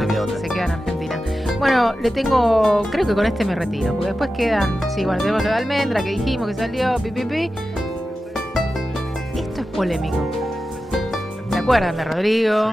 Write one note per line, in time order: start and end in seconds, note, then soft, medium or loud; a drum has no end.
0.00 0.62 G#1 loud
0.00 0.64 G#3 medium
0.00 0.24 C4 medium
0.00 1.21 D#4 medium
0.00 0.24 F#4 medium
0.00 1.22 F#4 soft
0.00 0.24 A#4 medium
0.00 1.23 A#4 medium
0.00 1.24 C5 medium
0.07 0.45 A#4 medium
0.07 closed hi-hat soft
0.07 shaker soft
0.26 0.66 C4 medium
0.26 0.66 F#4 soft
0.26 0.66 A#4 medium
0.26 cross-stick medium
0.26 closed hi-hat soft
0.26 shaker medium
0.47 1.04 D5 medium
0.47 kick soft
0.47 closed hi-hat soft
0.47 shaker medium
0.66 0.85 D#2 medium
0.66 1.43 D#3 medium
0.66 kick medium
0.66 closed hi-hat soft
0.66 shaker medium
0.86 1.23 D#2 medium
0.86 1.02 C4 medium
0.86 1.03 F#4 medium
0.86 1.03 A#4 medium
0.86 cross-stick medium
0.86 closed hi-hat soft
0.86 shaker soft
1.06 1.42 C4 medium
1.06 1.42 F#4 medium
1.06 1.42 A#4 medium
1.06 closed hi-hat soft
1.11 1.36 D#5 medium
1.24 1.44 D2 medium
1.24 1.44 D#4 soft
1.24 1.45 F#4 soft
1.24 1.46 A#4 soft
1.24 1.46 D#5 soft
1.24 kick soft
1.24 closed hi-hat soft
1.24 shaker medium
1.43 1.64 G1 medium
1.43 2.22 G3 medium
1.43 1.56 C4 soft
1.43 2.79 F4 soft
1.43 1.57 F4 medium
1.43 1.57 A#4 medium
1.43 kick soft
1.43 cross-stick medium
1.43 closed hi-hat soft
1.43 shaker medium
1.47 2.81 A#4 soft
1.47 1.54 C5 medium
1.47 2.82 C5 soft
1.64 2.06 G1 medium
1.64 2.20 C4 medium
1.64 2.20 F4 soft
1.64 2.20 A#4 medium
1.64 closed hi-hat soft
1.64 shaker soft
1.68 2.22 D5 medium
1.85 closed hi-hat soft
2.04 2.13 D2 medium
2.04 kick soft
2.04 cross-stick soft
2.04 closed hi-hat soft
2.04 shaker medium
2.23 2.99 D2 medium
2.23 3.00 D3 soft
2.23 2.62 C4 medium
2.23 2.63 F4 soft
2.23 2.63 A#4 medium
2.23 2.64 A#4 medium
2.23 kick medium
2.23 closed hi-hat soft
2.23 shaker medium
2.43 closed hi-hat soft
2.43 shaker soft
2.63 2.84 A4 medium
2.63 cross-stick medium
2.63 closed hi-hat soft
2.63 shaker soft
2.81 3.19 G#3 medium
2.81 3.19 C4 medium
2.81 2.98 F4 soft
2.81 3.19 F4 medium
2.81 3.58 G#4 medium
2.81 3.02 A4 soft
2.81 3.03 A#4 soft
2.81 3.01 C5 soft
2.81 kick soft
2.81 closed hi-hat soft
2.81 shaker medium
2.99 3.21 D2 medium
2.99 3.79 D3 medium
2.99 3.78 F4 soft
2.99 3.79 G#4 soft
2.99 3.80 C5 soft
2.99 kick soft
2.99 closed hi-hat soft
2.99 shaker medium
3.05 3.81 D5 soft
3.21 3.61 D2 medium
3.21 3.78 G#3 medium
3.21 3.78 C4 medium
3.21 3.78 F4 medium
3.21 closed hi-hat soft
3.21 shaker soft
3.41 cross-stick medium
3.41 closed hi-hat soft
3.41 shaker soft
3.61 3.82 G#2 medium
3.61 kick soft
3.61 closed hi-hat soft
3.61 shaker medium
3.78 4.56 C#2 medium
3.78 4.58 C#3 soft
3.78 4.37 G3 medium
3.78 4.37 B3 medium
3.78 4.58 F4 soft
3.78 4.57 G4 soft
3.78 kick medium
3.78 closed hi-hat soft
3.78 shaker medium
3.82 4.38 F4 medium
3.82 4.59 B4 medium
3.82 4.28 F5 medium
4.01 cross-stick medium
4.01 closed hi-hat soft
4.01 shaker soft
4.20 4.30 G5 medium
4.20 closed hi-hat soft
4.30 4.58 F5 soft
4.40 4.76 D#3 medium
4.40 4.77 A#3 medium
4.40 4.77 D4 medium
4.40 kick soft
4.40 closed hi-hat soft
4.40 shaker medium
4.59 4.78 C2 medium
4.59 5.37 C3 medium
4.59 6.14 G4 soft
4.59 6.15 A#4 soft
4.59 4.81 D5 medium
4.59 6.16 D6 soft
4.59 kick soft
4.59 cross-stick soft
4.59 closed hi-hat soft
4.59 shaker medium
4.79 5.20 C2 medium
4.79 5.20 D#5 loud
4.79 closed hi-hat soft
4.79 shaker soft
4.99 5.16 D#3 medium
4.99 5.16 A#3 soft
4.99 5.16 D4 medium
4.99 closed hi-hat soft
5.19 5.28 G2 medium
5.19 5.75 D#3 soft
5.19 5.75 A#3 soft
5.19 5.75 D4 medium
5.19 5.39 D5 medium
5.19 kick soft
5.19 cross-stick soft
5.19 closed hi-hat soft
5.19 shaker medium
5.39 6.14 G2 medium
5.39 6.16 G2 medium
5.39 5.58 C5 medium
5.39 kick medium
5.39 closed hi-hat soft
5.39 shaker medium
5.58 5.77 C5 medium
5.58 closed hi-hat soft
5.58 shaker soft
5.78 6.05 D#3 medium
5.78 6.05 A#3 soft
5.78 6.05 D4 medium
5.78 5.98 A#4 medium
5.78 cross-stick medium
5.78 closed hi-hat soft
5.78 shaker soft
5.97 6.73 A4 medium
5.97 kick soft
5.97 closed hi-hat soft
5.97 shaker medium
6.14 6.36 C2 medium
6.14 6.94 C3 medium
6.14 6.43 A#3 medium
6.14 7.70 E4 soft
6.14 7.71 A4 soft
6.14 kick soft
6.14 closed hi-hat soft
6.14 shaker medium
6.18 6.43 E4 medium
6.18 6.43 A4 medium
6.18 7.73 D5 soft
6.37 6.77 C2 medium
6.37 closed hi-hat soft
6.37 shaker soft
6.57 6.96 A#3 medium
6.57 6.96 E4 soft
6.57 6.97 A4 soft
6.57 cross-stick medium
6.57 closed hi-hat soft
6.57 shaker soft
6.77 6.86 G2 medium
6.77 kick soft
6.77 closed hi-hat soft
6.77 shaker medium
6.96 7.73 G2 soft
6.96 7.72 G2 loud
6.96 kick medium
6.96 closed hi-hat soft
6.96 shaker medium
7.16 7.72 A#3 medium
7.16 7.73 E4 medium
7.16 7.73 A4 medium
7.16 cross-stick medium
7.16 closed hi-hat soft
7.16 shaker soft
7.37 closed hi-hat soft
7.56 7.77 A4 medium
7.56 kick soft
7.56 closed hi-hat soft
7.56 shaker medium
7.73 8.52 F3 medium
7.73 8.15 C4 medium
7.73 8.71 E4 soft
7.73 8.15 E4 soft
7.73 8.72 G4 soft
7.73 8.15 A4 medium
7.73 8.73 A4 soft
7.73 8.35 C5 medium
7.73 kick soft
7.73 cross-stick soft
7.73 closed hi-hat soft
7.73 shaker soft
7.79 8.74 C5 soft
7.96 8.35 F2 medium
7.96 closed hi-hat soft
7.96 shaker soft
8.15 closed hi-hat soft
8.35 8.44 C2 medium
8.35 8.71 C4 medium
8.35 8.71 E4 soft
8.35 8.71 A4 medium
8.35 8.55 D5 medium
8.35 kick soft
8.35 cross-stick medium
8.35 shaker medium
8.54 9.30 C2 loud
8.54 9.31 C3 medium
8.54 8.75 E5 loud
8.54 kick medium
8.54 closed hi-hat soft
8.54 shaker medium
8.73 8.91 C4 medium
8.73 9.33 E4 soft
8.73 8.91 E4 soft
8.73 9.31 G4 soft
8.73 8.91 A4 medium
8.73 9.33 A4 soft
8.73 8.95 C5 medium
8.73 9.34 C5 soft
8.73 closed hi-hat soft
8.73 shaker soft
8.93 9.19 C4 medium
8.93 9.19 E4 medium
8.93 9.20 A4 medium
8.93 9.15 D5 medium
8.93 cross-stick medium
8.93 closed hi-hat soft
8.93 shaker soft
9.14 9.90 C5 medium
9.14 kick soft
9.14 closed hi-hat soft
9.14 shaker medium
9.30 9.52 A1 medium
9.30 10.11 A2 medium
9.30 9.59 G3 medium
9.30 9.59 C4 medium
9.30 10.09 D#4 soft
9.30 10.10 G4 soft
9.30 kick soft
9.30 closed hi-hat soft
9.30 shaker medium
9.35 9.59 D#4 medium
9.35 10.11 A4 soft
9.35 10.12 C5 soft
9.53 9.93 A1 medium
9.53 closed hi-hat soft
9.53 shaker soft
9.73 10.11 G3 soft
9.73 10.11 C4 soft
9.73 10.11 D#4 medium
9.73 cross-stick medium
9.73 closed hi-hat soft
9.93 10.12 C2 medium
9.93 10.02 F5 soft
9.93 kick soft
9.93 closed hi-hat soft
9.93 shaker medium
10.02 10.11 G5 soft
10.08 10.89 D3 medium
10.08 10.29 C4 medium
10.08 10.88 F#4 medium
10.08 10.90 A#4 medium
10.08 10.39 A5 medium
10.08 kick medium
10.12 10.88 D2 medium
10.12 10.29 F#4 medium
10.12 10.29 A#4 medium
10.12 10.91 C5 medium
10.12 closed hi-hat soft
10.12 shaker medium
10.32 10.88 C4 soft
10.32 10.89 F#4 medium
10.32 10.89 A#4 medium
10.32 cross-stick medium
10.32 closed hi-hat soft
10.32 shaker soft
10.42 10.51 G5 soft
10.52 10.89 A#5 soft
10.52 closed hi-hat soft
10.71 kick soft
10.71 closed hi-hat soft
10.71 shaker medium
10.88 11.10 G1 medium
10.88 11.69 G3 medium
10.88 11.31 C4 medium
10.88 11.68 F4 soft
10.88 11.31 F4 medium
10.88 11.70 A#4 soft
10.88 kick medium
10.88 cross-stick medium
10.88 closed hi-hat soft
10.88 shaker medium
10.92 11.31 A#4 medium
10.92 11.11 C5 medium
10.92 11.70 C5 medium
11.11 11.51 G1 medium
11.11 11.51 D5 medium
11.11 closed hi-hat soft
11.11 shaker soft
11.31 closed hi-hat soft
11.31 shaker soft
11.50 11.71 D2 medium
11.50 12.07 C4 soft
11.50 12.07 D4 medium
11.50 12.07 G#4 medium
11.50 12.11 D5 medium
11.50 kick soft
11.50 cross-stick soft
11.50 closed hi-hat soft
11.50 shaker medium
11.70 12.12 E1 medium
11.70 12.12 E3 medium
11.70 12.12 G#4 soft
11.70 12.12 C5 soft
11.70 kick medium
11.70 closed hi-hat soft
11.70 shaker medium
11.74 12.12 D5 medium
11.90 closed hi-hat soft
11.90 shaker soft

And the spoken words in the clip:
le queda otra. se queda en Argentina. Bueno, le tengo. Creo que con este me retiro. Porque después quedan. Sí, bueno, tenemos lo de Almendra que dijimos que salió. Pi, pi, pi. Esto es polémico. ¿Se acuerdan de Rodrigo?